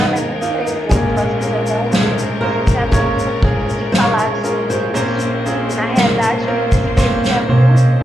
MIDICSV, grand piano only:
0, 0, Header, 1, 2, 480
1, 0, Start_track
1, 0, Key_signature, -5, "minor"
1, 0, Tempo, 1005025
1, 435, Time_signature, 4, 2, 24, 8
1, 1877, Tempo, 1022147
1, 3801, End_track
2, 0, Start_track
2, 0, Title_t, "Grand piano"
2, 0, Program_c, 0, 0
2, 0, Control_c, 0, 64, 127
2, 0, Note_on_c, 0, 39, 61
2, 0, Note_on_c, 0, 51, 61
2, 0, Note_on_c, 0, 58, 77
2, 0, Note_on_c, 0, 63, 70
2, 0, Note_on_c, 0, 65, 82
2, 0, Note_on_c, 0, 68, 88
2, 186, Note_off_c, 0, 58, 0
2, 188, Note_off_c, 0, 63, 0
2, 188, Note_off_c, 0, 65, 0
2, 197, Note_on_c, 0, 58, 78
2, 199, Note_on_c, 0, 63, 72
2, 201, Note_on_c, 0, 65, 93
2, 418, Note_off_c, 0, 39, 0
2, 418, Note_off_c, 0, 51, 0
2, 423, Note_off_c, 0, 58, 0
2, 425, Note_off_c, 0, 63, 0
2, 425, Note_off_c, 0, 65, 0
2, 436, Note_on_c, 0, 56, 93
2, 439, Note_on_c, 0, 34, 67
2, 439, Note_on_c, 0, 58, 87
2, 440, Note_on_c, 0, 46, 65
2, 440, Note_on_c, 0, 61, 84
2, 441, Control_c, 0, 64, 0
2, 442, Note_on_c, 0, 70, 104
2, 443, Note_on_c, 0, 65, 89
2, 444, Note_off_c, 0, 68, 0
2, 534, Control_c, 0, 64, 127
2, 663, Note_off_c, 0, 56, 0
2, 664, Note_off_c, 0, 58, 0
2, 665, Note_off_c, 0, 61, 0
2, 666, Note_off_c, 0, 65, 0
2, 666, Note_off_c, 0, 70, 0
2, 672, Note_on_c, 0, 56, 77
2, 674, Note_on_c, 0, 58, 70
2, 675, Note_on_c, 0, 65, 68
2, 676, Note_on_c, 0, 61, 72
2, 677, Note_on_c, 0, 70, 85
2, 902, Note_off_c, 0, 56, 0
2, 903, Note_off_c, 0, 58, 0
2, 903, Note_off_c, 0, 65, 0
2, 904, Note_off_c, 0, 61, 0
2, 904, Note_off_c, 0, 70, 0
2, 913, Note_on_c, 0, 56, 85
2, 915, Note_on_c, 0, 58, 74
2, 918, Note_on_c, 0, 61, 75
2, 918, Note_on_c, 0, 65, 72
2, 921, Note_on_c, 0, 72, 85
2, 1143, Note_off_c, 0, 56, 0
2, 1144, Note_off_c, 0, 58, 0
2, 1145, Note_off_c, 0, 61, 0
2, 1145, Note_off_c, 0, 65, 0
2, 1147, Note_off_c, 0, 72, 0
2, 1153, Note_on_c, 0, 56, 76
2, 1154, Note_on_c, 0, 58, 74
2, 1155, Note_on_c, 0, 61, 77
2, 1157, Note_on_c, 0, 65, 78
2, 1158, Note_on_c, 0, 72, 87
2, 1382, Note_off_c, 0, 56, 0
2, 1383, Note_off_c, 0, 58, 0
2, 1383, Note_off_c, 0, 61, 0
2, 1384, Note_off_c, 0, 65, 0
2, 1385, Note_off_c, 0, 72, 0
2, 1396, Note_on_c, 0, 56, 100
2, 1398, Note_on_c, 0, 61, 92
2, 1398, Note_on_c, 0, 65, 94
2, 1400, Note_on_c, 0, 58, 90
2, 1400, Note_on_c, 0, 70, 110
2, 1624, Note_off_c, 0, 56, 0
2, 1625, Note_off_c, 0, 58, 0
2, 1625, Note_off_c, 0, 61, 0
2, 1625, Note_off_c, 0, 65, 0
2, 1626, Note_off_c, 0, 70, 0
2, 1636, Note_on_c, 0, 56, 78
2, 1638, Note_on_c, 0, 58, 76
2, 1639, Note_on_c, 0, 61, 74
2, 1640, Note_on_c, 0, 65, 77
2, 1644, Note_on_c, 0, 68, 92
2, 1865, Note_off_c, 0, 56, 0
2, 1866, Note_off_c, 0, 58, 0
2, 1866, Note_off_c, 0, 61, 0
2, 1867, Note_off_c, 0, 65, 0
2, 1869, Note_off_c, 0, 68, 0
2, 1879, Note_on_c, 0, 56, 81
2, 1881, Note_on_c, 0, 58, 69
2, 1883, Note_on_c, 0, 61, 69
2, 1883, Note_on_c, 0, 65, 69
2, 1885, Note_on_c, 0, 73, 82
2, 2104, Note_off_c, 0, 56, 0
2, 2105, Note_off_c, 0, 58, 0
2, 2106, Note_off_c, 0, 61, 0
2, 2106, Note_off_c, 0, 65, 0
2, 2107, Note_off_c, 0, 73, 0
2, 2112, Note_on_c, 0, 56, 79
2, 2113, Note_on_c, 0, 58, 69
2, 2116, Note_on_c, 0, 61, 72
2, 2117, Note_on_c, 0, 65, 70
2, 2118, Note_on_c, 0, 70, 89
2, 2337, Note_off_c, 0, 34, 0
2, 2337, Note_off_c, 0, 46, 0
2, 2341, Note_off_c, 0, 56, 0
2, 2341, Note_off_c, 0, 58, 0
2, 2342, Note_off_c, 0, 61, 0
2, 2343, Note_off_c, 0, 65, 0
2, 2343, Note_off_c, 0, 70, 0
2, 2351, Note_on_c, 0, 58, 101
2, 2352, Note_on_c, 0, 46, 64
2, 2352, Note_on_c, 0, 60, 88
2, 2353, Note_on_c, 0, 34, 61
2, 2354, Note_on_c, 0, 61, 91
2, 2355, Note_on_c, 0, 65, 84
2, 2356, Note_on_c, 0, 72, 104
2, 2359, Control_c, 0, 64, 0
2, 2444, Control_c, 0, 64, 127
2, 2579, Note_off_c, 0, 58, 0
2, 2580, Note_off_c, 0, 60, 0
2, 2581, Note_off_c, 0, 61, 0
2, 2581, Note_off_c, 0, 65, 0
2, 2582, Note_off_c, 0, 72, 0
2, 2591, Note_on_c, 0, 58, 74
2, 2591, Note_on_c, 0, 60, 70
2, 2593, Note_on_c, 0, 61, 68
2, 2595, Note_on_c, 0, 68, 81
2, 2596, Note_on_c, 0, 65, 68
2, 2818, Note_off_c, 0, 58, 0
2, 2818, Note_off_c, 0, 60, 0
2, 2819, Note_off_c, 0, 61, 0
2, 2820, Note_off_c, 0, 68, 0
2, 2821, Note_off_c, 0, 65, 0
2, 2829, Note_on_c, 0, 58, 82
2, 2830, Note_on_c, 0, 72, 68
2, 2831, Note_on_c, 0, 65, 69
2, 2833, Note_on_c, 0, 61, 69
2, 2836, Note_on_c, 0, 70, 87
2, 3057, Note_off_c, 0, 58, 0
2, 3057, Note_off_c, 0, 72, 0
2, 3058, Note_off_c, 0, 65, 0
2, 3059, Note_off_c, 0, 61, 0
2, 3060, Note_off_c, 0, 70, 0
2, 3069, Note_on_c, 0, 58, 87
2, 3069, Note_on_c, 0, 61, 82
2, 3070, Note_on_c, 0, 60, 79
2, 3072, Note_on_c, 0, 65, 81
2, 3074, Note_on_c, 0, 70, 101
2, 3296, Note_off_c, 0, 58, 0
2, 3297, Note_off_c, 0, 60, 0
2, 3298, Note_off_c, 0, 61, 0
2, 3299, Note_off_c, 0, 65, 0
2, 3300, Note_off_c, 0, 70, 0
2, 3304, Note_on_c, 0, 58, 115
2, 3304, Note_on_c, 0, 60, 109
2, 3306, Note_on_c, 0, 65, 105
2, 3307, Note_on_c, 0, 61, 99
2, 3309, Note_on_c, 0, 72, 126
2, 3537, Note_off_c, 0, 58, 0
2, 3538, Note_off_c, 0, 60, 0
2, 3538, Note_off_c, 0, 65, 0
2, 3539, Note_off_c, 0, 61, 0
2, 3540, Note_off_c, 0, 72, 0
2, 3545, Note_on_c, 0, 58, 88
2, 3546, Note_on_c, 0, 60, 79
2, 3547, Note_on_c, 0, 61, 83
2, 3547, Note_on_c, 0, 65, 80
2, 3548, Note_on_c, 0, 73, 75
2, 3550, Note_on_c, 0, 72, 99
2, 3664, Note_off_c, 0, 73, 0
2, 3670, Note_on_c, 0, 75, 66
2, 3781, Note_off_c, 0, 58, 0
2, 3781, Note_off_c, 0, 60, 0
2, 3782, Note_off_c, 0, 61, 0
2, 3782, Note_off_c, 0, 65, 0
2, 3783, Note_off_c, 0, 72, 0
2, 3786, Note_off_c, 0, 75, 0
2, 3801, Note_off_c, 0, 34, 0
2, 3801, Note_off_c, 0, 46, 0
2, 3801, End_track
0, 0, End_of_file